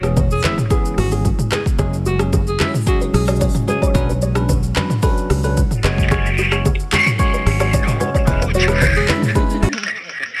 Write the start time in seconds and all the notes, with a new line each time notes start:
Already playing: E1 C#3 G#3 B3 E4, impact
0.03 E3 B3 C#4 G#4, cross-stick, shaker
0.17 B4, kick, low conga, shaker
0.31 G#4, shaker
0.43 E3 B3 C#4 E4 G#4 B4, clap, high conga, low conga
0.58 mid tom, shaker
0.70 E3 B3 C#4 G#4, kick, shaker
0.85 shaker
0.98 G#1 F#4, cross-stick, open hi-hat, high conga, shaker
1.11 E3 B3 C#4 G#4, shaker
1.25 kick, high conga, shaker
1.39 mid tom, shaker
1.52 G#4 B4, cross-stick, clap, high conga, shaker
1.66 kick, shaker
1.79 F#1 F#3 G#3 C#4 F#4 G#4, kick, low conga, shaker
1.93 shaker
2.06 F#4, high conga, shaker
2.19 F#3 G#3 C#4 G#4, cross-stick, shaker
2.33 G#4, kick, low conga, shaker
2.47 G#4, shaker
2.59 F#3 G#3 C#4 E4 G#4, cross-stick, clap, high conga, low conga
2.74 mid tom, shaker
2.86 F#3 G#3 C#4 F#4 G#4, kick, shaker
3.01 B4, shaker
3.14 B1 G#4, cross-stick, open hi-hat, high conga, shaker
3.27 F#3 G#3 C#4 G#4 C#5, cross-stick, shaker
3.41 C#5, kick, high conga, shaker
3.55 mid tom, shaker
3.67 F#3 G#3 C#4 G#4 B4, high conga, shaker
3.82 C#5, kick, shaker
3.94 B1 B2 F#3 B3 C#4 D4 B4 C#5, kick, low conga, shaker
4.09 B4, shaker
4.22 C#5, high conga, shaker
4.35 F#3 C#4 D4 B4, cross-stick, shaker
4.49 B4, kick, low conga, shaker
4.63 shaker
4.75 F#3 C#4 D4 B4, clap, high conga, low conga
4.90 mid tom, shaker
5.03 F#3 C#4 D4 A4 B4, kick, shaker
5.17 shaker
5.30 C#2 F#4, cross-stick, open hi-hat, high conga, shaker
5.44 F#3 C#4 D4 A4 B4, shaker
5.57 kick, high conga, shaker
5.71 mid tom, shaker
5.83 F#1 C#3 F#3 G#3 C#4 F#4 B4 C#5, cross-stick, clap, high conga, shaker
5.98 kick, shaker
6.11 G#3 C#4 F#4 G#4 C#5, kick, low conga, shaker
6.26 shaker
6.38 F#4, high conga, shaker
6.52 G#3 C#4 F#4 C#5, cross-stick, shaker
6.65 G#4, kick, low conga, shaker
6.79 shaker
6.92 G#3 C#4 F#4 C#5, cross-stick, clap, high conga, low conga, shaker
7.06 mid tom, shaker
7.19 G#3 C#4 F#4 C#5, kick, shaker
7.34 B4, shaker
7.46 G#1, cross-stick, open hi-hat, high conga, shaker
7.60 G#3 C#4 F#4 C#5, cross-stick, shaker
7.73 C#5, kick, high conga, shaker
7.87 mid tom, shaker
8.00 G#3 C#4 F#4 B4 C#5, high conga, shaker
8.15 C#5, kick, shaker
8.27 E1 G#3 B3 C#4 E4 B4, kick, low conga, shaker
8.42 B4, shaker
8.54 F#4 C#5, high conga, shaker
8.68 G#3 C#4 E4 B4, cross-stick, shaker
8.82 B4, kick, low conga, shaker
8.95 G#4, shaker
9.08 G#3 C#4 E4 B4, clap, high conga, low conga
9.22 mid tom, shaker
9.35 G#3 C#4 E4 G#4 B4, kick, shaker
9.50 shaker
9.62 G#1 F#4, cross-stick, open hi-hat, high conga, shaker